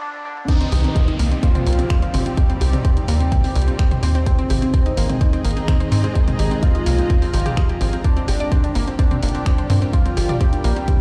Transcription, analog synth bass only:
0.72 C2
1.19 C2
1.67 C2
2.14 G1
2.61 C2
3.08 D#2
3.56 C2
4.03 D#2
4.50 G#1
4.97 G#1
5.45 G#1
5.92 G#2
6.39 G#1
6.86 C2
7.34 G#1
7.81 G#1
8.28 G1
8.75 G1
9.23 G1
9.70 G2
10.17 G1
10.64 A#1

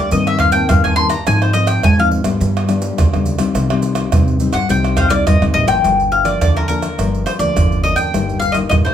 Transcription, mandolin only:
Already playing: D5
0.12 D#5
0.27 E5
0.40 F5
0.52 G5
0.69 F5
0.84 G#5
0.96 C6
1.09 A#5
1.27 G#5
1.42 C5
1.53 D#5
1.67 G5
1.84 G#5
1.99 F5
4.54 F#5
4.70 G5
4.97 C5 F5
5.10 D5
5.27 D#5
5.54 D#5
5.68 G5
6.12 F5
6.25 D5
6.41 D5
6.56 A#4
6.68 A#4
7.26 C5
7.39 D5
7.83 D#5
7.96 G5
8.40 F5
8.52 D#5
8.69 D#5
8.85 C5

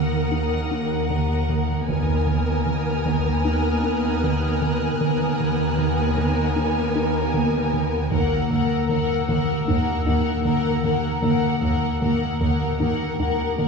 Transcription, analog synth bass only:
Already playing: D#3
0.32 D#4
0.71 D#4
1.10 D#3
1.49 D#3
1.89 D#3
2.27 D#3
2.66 D#3
3.06 D#3
3.45 D#4
3.83 D#4
4.24 D#3
4.62 D#3
5.01 D#3
5.40 D#3
5.78 D#3
6.17 D#3
6.56 D#4
6.96 D#4
7.34 D#3
7.74 D#3
8.11 D#3
8.50 D#3
8.89 D#3
9.29 D#3
9.68 D#4
10.06 D#4
10.45 D#3
10.84 D#3
11.22 D#3
11.61 D#3
12.02 D#3
12.41 D#3
12.80 D#4
13.20 D#4
13.58 D#3

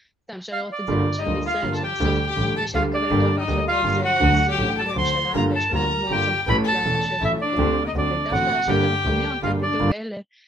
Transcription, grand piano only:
0.88 G1 G2 D3 G3 A#3 F4
1.26 D2 D3 G3 A#3 F4
1.62 G1 G2 D3 G3 A#3 F4
2.00 D2 D3 G3 A3 G4
2.36 A1 A2 D3 G3 A3 G4
2.73 D2 D3 G3 A3 G4
3.10 G1 G2 D3 G3 A#3 G4
3.47 D2 D3 G3 A#3 G4
3.84 G1 G2 D3 G3 A#3 G4
4.20 D2 D3 F#3 A3 F#4
4.58 A1 A2 D3 F#3 A3 F#4
4.96 D2 D3 F#3 A3 F#4
5.34 G1 G2 D3 G3 A#3 F4
5.72 D2 D3 G3 A#3 F4
6.10 G1 G2 D3 G3 A#3 F4
6.48 A1 A2 E3 A3 C#4 A4
6.85 E1 E2 E3 A3 C#4 A4
7.22 A1 A2 E3 A3 C#4 A4
7.58 D2 D3 A3 C4 G4
7.95 D2 D3 A3 C4 F#4
8.31 A1 A2 D3 A3 C4 F#4
8.68 G1 G2 D3 G3 A#3 G4
9.05 D2 D3 G3 A#3 G4
9.42 G1 G2 D3 G3 A#3 G4
9.80 G1 G2 D3 G3 A#3 F4

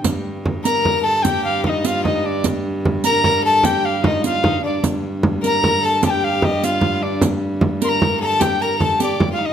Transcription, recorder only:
0.64 A#5
1.02 A5
1.22 G5
1.44 F5
1.65 D#5 F5
1.85 F5
2.04 D#5
2.26 D5
3.04 A#5
3.45 A5
3.64 G5
3.85 F5
4.06 D#5
4.25 F5
4.65 D5
5.46 A#5
5.84 A5
6.05 A5
6.10 G5
6.24 F5
6.44 D#5
6.64 F5
7.02 D5
7.84 C6
7.88 A#5
8.23 A5 A#5
8.41 G5
8.61 A#5
8.81 A5
9.02 D5
9.32 F5
9.42 D#5 F5

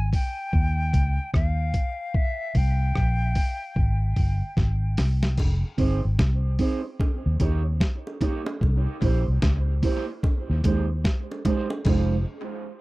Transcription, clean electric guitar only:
5.78 C4 D#4 G#4 C5
6.59 C4 D#4 G#4 C5
6.84 muted clean electric guitar stroke
7.40 A#3 D#4 G4 C#5
8.21 A#3 D#4 G4 C#5
9.02 A#3 E4 G4 C5
9.83 A#3 E4 G4 C5
10.08 muted clean electric guitar stroke
10.49 muted clean electric guitar stroke
10.65 G#3 D#4 G4 C5
11.46 G#3 D#4 G4 C5
11.87 G#3 D#4 F4 C5

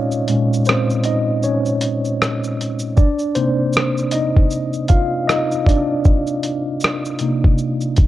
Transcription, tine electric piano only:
Already playing: A#2 G#3 C#4 D#4 F4 C#5 D5 D#5 F5
0.29 A#2 G#3 C#4
0.67 C4 C5
1.05 D#4 D#5
1.44 C#4 C#5
2.97 D4 D5
3.35 C3 A#3 C4 D#4 C5
4.12 D#4 D#5
4.89 F4 F5
5.28 D#4 D#5
5.66 D4 D5
7.21 C3 A#3 D#4

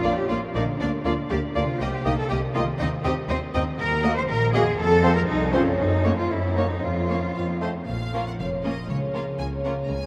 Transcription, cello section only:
Already playing: F4
0.16 G4
0.29 F4
0.54 D#4
0.79 D4
1.05 F4
1.30 G4
1.54 F4
1.79 G4
2.18 A4
2.29 G4
2.54 F4
2.79 D#4
3.04 G4
3.29 C5
3.78 A#4
4.16 C5
4.28 A#4
4.53 G#4
4.79 A4
5.16 A#4
5.28 D#4
5.53 C#4
5.78 D#4
6.17 F4
6.29 E4
6.56 D#4
6.82 F4
7.87 A#2
8.39 F2
8.89 C#3
9.38 C#3
9.89 C#3

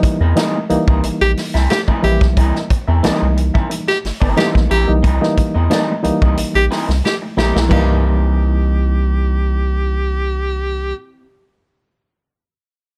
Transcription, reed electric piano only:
Already playing: E3 G3 A#3 D#4
0.36 E3 G3 A#3 D#4
0.69 E3 G3 A#3 D#4
2.03 E3 G3 A#3 E4
3.03 E3 G3 A#3 D#4
4.37 E3 G3 A#3 D#4
4.87 E3 G3 A#3 D#4
5.21 E3 G3 A#3 D#4
5.70 E3 G3 A#3 D#4
6.03 E3 G3 A#3 D#4
7.37 E3 G3 A#3 E4
7.69 E3 G3 A#3 D#4

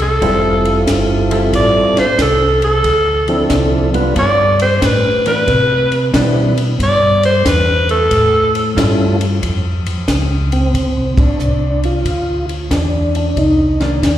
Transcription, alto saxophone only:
0.02 A4
1.55 D5
1.99 C5
2.22 A4
2.64 A4
4.19 D5
4.62 C5
4.85 B4
5.27 B4
6.83 D5
7.25 C5
7.47 B4
7.91 A4

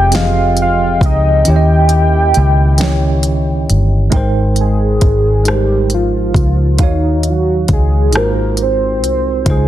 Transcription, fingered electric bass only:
Already playing: F1
1.02 C#2
1.48 D#2
2.37 C#2
3.70 G1
4.13 G#1
5.03 G#1
6.36 C#2
6.80 D#2
7.70 C#2
8.14 G#1
9.03 C2
9.47 C#2

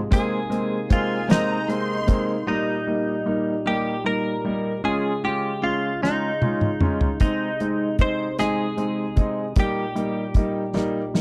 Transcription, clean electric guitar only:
0.13 G#4
0.93 F4
1.31 D#4
2.48 D#4
3.67 G4
4.06 A#4
4.85 G#4
5.25 G4
5.64 F4
6.03 D#4
7.21 D#4
8.01 C5
8.39 G#4
9.60 G4

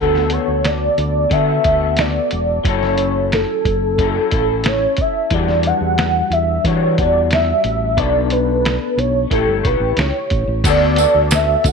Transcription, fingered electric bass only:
Already playing: D2
0.48 D2
0.98 D2
1.31 D3
1.65 D2
2.32 E1
2.65 F#1
3.65 F#1
4.32 A1
5.31 E2
5.81 E2
6.30 E2
6.64 E3
6.98 E2
7.64 A1
7.97 B1
8.97 B1
9.31 A1
9.47 G1
9.65 B1
9.80 A1
9.97 C#2
10.31 A1
10.47 A1
10.64 D2
11.14 D2
11.64 D2

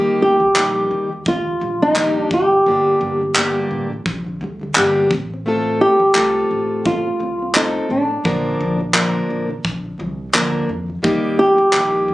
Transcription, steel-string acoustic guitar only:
Already playing: D#3 G3 A#3 D#4 G4
0.40 D#3 G3
0.55 D#3 G3 A#3 D#4 G4
1.09 D#3 G3
1.44 D#3 G3
1.60 D#3 G3
1.96 D#3 G3 A#3 D#4 G4
2.31 G2 D3 G3
2.49 G2 D3 G3
2.66 G2 D3 G3 A#3 D4 G4
3.20 G2 D3 G3
3.36 G2 D3 G3 A#3 D4 G4
3.90 G2 D3 G3
4.25 G2 D3 G3
4.41 G2 D3 G3
4.59 G2 D3 G3
4.75 G2 D3 G3 A#3 D4 G4
5.11 A3 C4
5.30 A3 C4
5.46 A3 C4 F4 A4
5.99 A3
6.15 A3 C4 F4 A4
7.04 A3 C4
7.20 A3 C4
7.39 A3 C4
7.54 A3 C4 F4 A4
7.89 A3
8.08 A3 C4
8.24 A#2 D3 F3 A#3 D4 A#4
8.77 A#2 D3 F3
8.92 A#2 D3 F3 A#3 D4 A#4
9.47 A#2 D3 F3
9.82 A#2 D3 F3
9.98 A#2 D3 F3
10.33 A#2 D3 F3 A#3 D4 A#4
10.67 A#2 D3
10.86 A#2 D3 F3
11.02 D#3 G3 A#3 D#4 G4
11.56 D#3
11.72 D#3 G3 A#3 D#4 G4

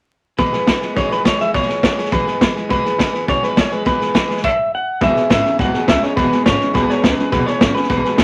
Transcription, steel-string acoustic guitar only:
0.38 E2 B2 E3 G#3 B3 G#4
0.53 E3 G#3 B3 G#4
0.66 E3 G#3 B3 G#4
0.81 E3 G#3 B3 G#4
0.96 E2 B2 E3 G#3 B3 G#4
1.10 E3 G#3 B3 G#4
1.25 E3 G#3 B3 G#4
1.39 E3 G#3 B3 G#4
1.53 E2 B2 E3 G#3 B3 G#4
1.69 E3 G#3 B3 G#4
1.83 E3 G#3 B3 G#4
1.98 E3 G#3 B3 G#4
2.12 E2 B2 E3 G#3 B3 G#4
2.26 E3 G#3 B3 G#4
2.40 E3 G#3 B3 G#4
2.55 E3 G#3 B3 G#4
2.70 E2 B2 E3 G#3 B3 G#4
2.85 E3 G#3 B3 G#4
2.99 E3 G#3 B3 G#4
3.13 E3 G#3 B3 G#4
3.28 E2 B2 E3 G#3 B3 G#4
3.43 E3 G#3 B3 G#4
3.56 E3 G#3 B3 G#4
3.72 E3 G#3 B3 G#4
3.85 E2 B2 E3 G#3 B3 G#4
3.99 E3 G#3 B3 G#4
4.14 E3 G#3 B3 G#4
4.28 E3 G#3 B3 G#4
5.01 E2 B2 E3 G#3 B3 G#4
5.15 E3 G#3 B3 G#4
5.29 E3 G#3 B3 G#4
5.44 E3 G#3 B3 G#4
5.59 E2 B2 E3 G#3 B3 G#4
5.74 E3 G#3 B3 G#4
5.88 E3 G#3 B3 G#4
6.03 E3 G#3 B3 G#4
6.17 E2 B2 E3 G#3 B3 G#4
6.32 E3 G#3 B3 G#4
6.46 E3 G#3 B3 G#4
6.60 E3 G#3 B3 G#4
6.74 E2 B2 E3 G#3 B3 G#4
6.88 E3 G#3 B3 G#4
7.03 E3 G#3 B3 G#4
7.17 E3 G#3 B3 G#4
7.32 E2 B2 E3 G#3 B3 G#4
7.46 E3 G#3 B3 G#4
7.62 E3 G#3 B3 G#4
7.75 E3 G#3 B3 G#4
7.89 E2 B2 E3 G#3 B3 G#4
8.04 E3 G#3 B3 G#4
8.18 E3 G#3 B3 G#4

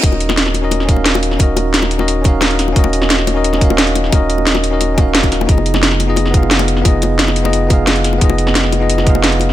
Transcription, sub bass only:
0.03 D#1
1.40 D#1
2.76 D#1
4.12 D#1
5.32 D#1
5.49 F1
6.85 F1
8.21 F1

